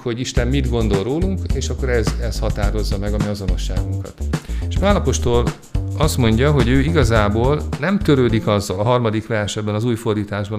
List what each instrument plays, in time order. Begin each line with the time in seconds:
0.36 analog synth bass C2, kick, closed hi-hat, shaker
0.52 shaker
0.65 closed hi-hat, shaker
0.80 analog synth bass A#1, shaker
0.93 snare, clap, closed hi-hat, shaker
1.09 shaker
1.21 analog synth bass F2, kick, closed hi-hat
1.37 shaker
1.50 analog synth bass D#2, kick, closed hi-hat, shaker
1.66 shaker
1.78 analog synth bass C2, closed hi-hat, shaker
1.94 shaker
2.07 analog synth bass A#1, snare, clap, closed hi-hat, shaker
2.22 shaker
2.35 analog synth bass G#1, closed hi-hat
2.50 kick, shaker
2.63 analog synth bass G1, kick, closed hi-hat, shaker
2.78 shaker
2.92 kick, closed hi-hat, shaker
3.06 analog synth bass A#1, shaker
3.20 snare, clap, closed hi-hat, shaker
3.36 shaker
3.48 analog synth bass G1, kick, closed hi-hat
3.64 shaker
3.76 analog synth bass G2, kick, closed hi-hat, shaker
3.92 shaker
4.06 closed hi-hat, shaker
4.20 analog synth bass D2, shaker
4.33 snare, clap, closed hi-hat, shaker
4.48 analog synth bass A#1, shaker
4.62 analog synth bass F2, closed hi-hat
4.76 analog synth bass E2, kick, shaker
4.90 analog synth bass D#2, kick, closed hi-hat, shaker
5.05 shaker
5.19 closed hi-hat, shaker
5.33 analog synth bass C2, shaker
5.47 snare, clap, closed hi-hat, shaker
5.63 shaker
5.74 analog synth bass G2, kick, closed hi-hat
5.91 shaker
6.03 analog synth bass F2, kick, closed hi-hat, shaker
6.19 shaker
6.31 analog synth bass D#2, closed hi-hat, shaker
6.47 shaker
6.59 analog synth bass C2, snare, clap, closed hi-hat, shaker
6.75 shaker
6.87 analog synth bass F2, closed hi-hat
7.02 kick, shaker
7.16 analog synth bass F2, kick, closed hi-hat, shaker
7.31 shaker
7.44 kick, closed hi-hat, shaker
7.59 analog synth bass D#2, shaker
7.72 snare, clap, closed hi-hat, shaker
7.88 shaker
8.01 analog synth bass F2, kick, closed hi-hat
8.16 shaker
8.29 analog synth bass F3, kick, closed hi-hat, shaker
8.44 shaker
8.58 closed hi-hat, shaker
8.72 analog synth bass A2, shaker
8.86 clap, shaker
9.00 analog synth bass F2, clap, shaker
9.14 analog synth bass G2, clap
9.29 analog synth bass F#2, clap, shaker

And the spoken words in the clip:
hogy Isten mit gondol rólunk, és akkor ez, ez határozza meg a mi azonosságunkat. És Pálapostól azt mondja, hogy ő igazából nem törődik azzal, a harmadik versben, az új fordításban